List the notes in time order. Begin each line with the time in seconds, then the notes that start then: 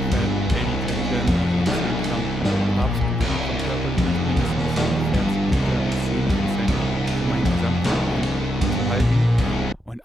Already playing: C2
0.11 G1 G2, kick, ride
0.50 C1 C2, kick, ride
0.88 ride
1.27 F1 F2, kick, ride
1.66 C1 C2, snare, ride
2.04 ride
2.44 G1 G2, snare
2.82 A#1 A#2, kick
3.01 kick
3.20 C1 C2, kick, splash, crash
3.59 ride
3.97 F1 F2, kick, ride
4.37 D#1 D#2, kick, ride
4.58 snare
4.76 snare, ride
5.13 G1 G2, kick, ride
5.52 C1 C2, kick, ride
5.92 ride
6.29 G1 G2, kick, ride
6.67 C1 C2, kick, ride
7.07 ride
7.45 F1 F2, kick, ride
7.84 C1 C2, snare, ride
8.23 ride
8.61 G1 G2, kick, ride
8.99 A#1 A#2, kick, ride
9.38 C1 C2, kick, ride